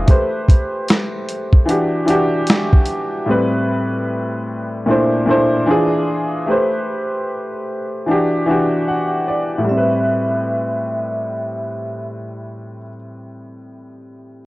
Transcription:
0.06 1.09 A3 medium
0.06 1.09 G4 medium
0.06 1.10 B4 medium
0.06 kick loud
0.06 closed hi-hat medium
0.11 1.11 C5 medium
0.48 kick medium
0.48 closed hi-hat medium
0.88 snare medium
0.88 closed hi-hat medium
1.29 closed hi-hat medium
1.53 kick medium
1.65 2.00 E3 medium
1.65 2.01 D4 medium
1.65 2.02 F#4 medium
1.65 closed hi-hat medium
1.70 2.03 G4 medium
2.06 2.82 E3 medium
2.06 2.82 D4 medium
2.06 2.83 F#4 medium
2.06 closed hi-hat medium
2.10 2.84 G4 loud
2.47 snare loud
2.47 closed hi-hat medium
2.73 kick medium
2.86 closed hi-hat medium
3.26 4.29 A2 medium
3.26 4.30 G3 medium
3.26 4.30 C4 medium
3.30 4.31 B4 medium
4.86 5.21 A#2 medium
4.86 5.21 A3 medium
4.86 5.22 D4 medium
4.86 5.22 E4 medium
4.91 5.23 C5 medium
5.26 5.67 A#2 medium
5.26 5.67 A3 medium
5.26 5.66 D4 medium
5.26 5.69 E4 medium
5.31 5.69 C5 loud
5.66 6.34 E3 loud
5.66 6.35 D4 medium
5.66 6.36 F4 medium
5.71 6.37 G#4 loud
6.46 7.49 A3 medium
6.46 7.50 G4 medium
6.46 7.50 B4 medium
6.51 7.51 C5 medium
8.06 8.41 E3 medium
8.06 8.41 D4 medium
8.06 8.42 F#4 medium
8.11 8.43 G4 loud
8.46 9.22 E3 medium
8.46 9.23 D4 medium
8.46 9.23 F#4 medium
8.51 9.24 G4 medium
8.88 9.25 F#5 medium
9.28 9.65 D5 medium
9.58 12.75 A2 medium
9.64 12.82 G3 medium
9.69 12.88 C4 medium
9.69 12.05 E5 medium
9.77 12.94 B4 medium

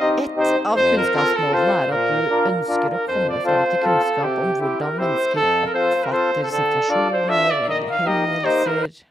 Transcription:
0.00 0.18 C4 medium
0.00 0.19 D#4 medium
0.00 0.19 G4 medium
0.36 0.55 C4 medium
0.36 0.56 D#4 medium
0.36 0.56 G4 medium
0.36 0.58 C5 medium
0.76 1.05 F2 medium
0.76 0.95 C5 loud
0.97 1.13 A#4 medium
1.14 1.32 C4 medium
1.14 1.33 F4 medium
1.14 1.33 A4 medium
1.14 1.37 A#4 loud
1.36 1.55 A4 medium
1.52 1.70 C4 medium
1.52 1.71 F4 medium
1.52 1.71 A4 medium
1.52 1.91 C5 loud
1.90 2.20 A#2 medium
1.90 2.64 A#4 medium
2.30 2.48 D4 medium
2.30 2.48 F4 medium
2.30 2.48 A#4 medium
2.68 2.87 D4 medium
2.68 2.87 F4 medium
2.68 2.87 A#4 medium
2.90 3.06 A#4 medium
3.07 3.37 F2 medium
3.07 3.27 C5 medium
3.29 3.45 D5 medium
3.45 3.64 C4 medium
3.45 3.64 F4 medium
3.45 3.64 A4 medium
3.45 3.87 C5 medium
3.82 4.02 C4 medium
3.82 4.02 F4 medium
3.82 4.02 A4 medium
3.82 4.24 A4 medium
4.22 4.51 C3 medium
4.22 4.61 G4 medium
4.60 4.79 C4 medium
4.60 4.79 E4 medium
4.60 4.79 G4 medium
4.60 4.83 G4 medium
4.81 5.00 A#4 medium
4.99 5.17 C4 medium
4.99 5.17 E4 medium
4.99 5.18 G4 medium
4.99 5.35 C5 medium
5.36 5.66 F2 medium
5.36 5.63 A4 loud
5.66 5.74 A#4 medium
5.74 5.93 C4 medium
5.74 5.93 F4 medium
5.74 5.93 A4 medium
5.74 6.06 C5 medium
6.04 6.13 A#4 medium
6.11 6.30 C4 medium
6.11 6.30 F4 medium
6.11 6.31 A4 medium
6.11 6.42 C5 medium
6.43 6.50 A4 medium
6.51 6.80 D3 medium
6.51 6.92 A4 medium
6.89 7.08 D4 soft
6.89 7.08 F4 medium
6.89 7.08 A4 medium
6.89 7.10 D5 medium
7.13 7.30 C5 medium
7.28 7.47 D4 medium
7.28 7.47 F4 medium
7.28 7.47 A4 medium
7.28 7.52 E5 loud
7.51 7.68 D5 medium
7.67 7.96 D#3 medium
7.67 7.78 D#5 medium
7.90 8.08 F5 medium
8.05 8.24 A#3 medium
8.05 8.24 D#4 soft
8.05 8.24 G4 medium
8.05 8.46 D#5 medium
8.44 8.63 A#3 medium
8.44 8.63 D#4 medium
8.44 8.63 G4 medium
8.44 8.68 C5 medium
8.67 8.85 A#4 medium

